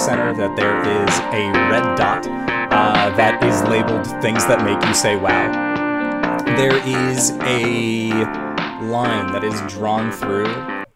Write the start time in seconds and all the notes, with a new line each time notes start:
Already playing: C5 A#5
0.13 A#1 C3 F3 G3 A#3 D4 G5, kick, closed hi-hat
0.60 F2, closed hi-hat
0.83 C3 F3 G3 A#3 D4, closed hi-hat
1.07 snare, closed hi-hat
1.54 A#2 C3 F3 G3 A#3 C4 F4, closed hi-hat
1.78 closed hi-hat
2.01 F2, kick, closed hi-hat
2.23 C3 F3 G3 A#3 C4
2.48 A#2, kick, closed hi-hat
2.70 A#1 C3 F3 G3 A#3 C4 D4, closed hi-hat
2.94 C4, snare, closed hi-hat
3.18 A#2
3.40 A#1 C3 F3 G3 A#3 D4, closed hi-hat
3.66 closed hi-hat
3.87 C3 F3 G3 A#3 D4, kick, closed hi-hat
4.35 F2, closed hi-hat
4.58 C3 F3 G3 A#3 D4, closed hi-hat
4.83 snare, closed hi-hat
5.28 A#2 C3 F3 G3 A#3 D4 F4, kick, closed hi-hat
5.53 closed hi-hat
5.76 kick, closed hi-hat
5.99 C3 F3 G3 A#3 C4
6.23 A#1, closed hi-hat
6.45 A#2 C3 F3 G3 A#3 D4, closed hi-hat
6.70 snare, closed hi-hat
6.93 F2
7.15 C3 F3 G3 A#3 D4, closed hi-hat
7.40 D2, closed hi-hat
7.62 G1 A#2 F3 G3 A3 C4 F4 C5 A5, kick, closed hi-hat
8.10 D2, closed hi-hat
8.33 A#2 F3 G3 A3 C4, closed hi-hat
8.58 snare, closed hi-hat
9.03 G2 A#2 F3 G3 A3 C4 D4, closed hi-hat
9.28 closed hi-hat
9.51 D2, kick, closed hi-hat
9.74 A#2 F3 G3 A3 C4
9.97 G2, kick, closed hi-hat
10.21 G1 A#2 F3 G3 A3 C4, closed hi-hat
10.45 snare, closed hi-hat
10.68 G2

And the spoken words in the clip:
center that there is a red dot uh, that is labeled things that make you say wow. There is a line that is drawn through